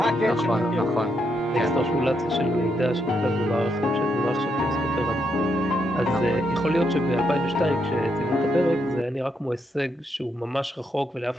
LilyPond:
<<
  \new Staff \with { instrumentName = "Viola" } { \time 4/4 \key bes \minor \tempo 4 = 80 ees'4 f'2 f'4 | bes'8 aes'8 des''2. | c''8 bes'8 aes'8 bes'8 bes'8 aes'4. | }
  \new Staff \with { instrumentName = "Upright piano" } { \time 4/4 \key bes \minor << { bes''4. aes''8 bes''4 f''4 | ges''4 aes''4 bes''4. c'''8 | bes''4. aes''8 bes''4 f''4 | } \\ { bes,4 <bes ees' aes'>4 f,4 <bes ees' aes'>4 | aes,4 <des' ees' aes'>4 ees,4 <des' ees' aes'>4 | des,4 <des' f' aes'>4 aes,4 <des' f' aes'>4 | } >> }
  \new Staff \with { instrumentName = "Cello" } { \clef bass \time 4/4 \key bes \minor ees8 f8 des8 ees4. f8 f8 | ees4 des2 ges4 | f2 ees4 des4 | }
>>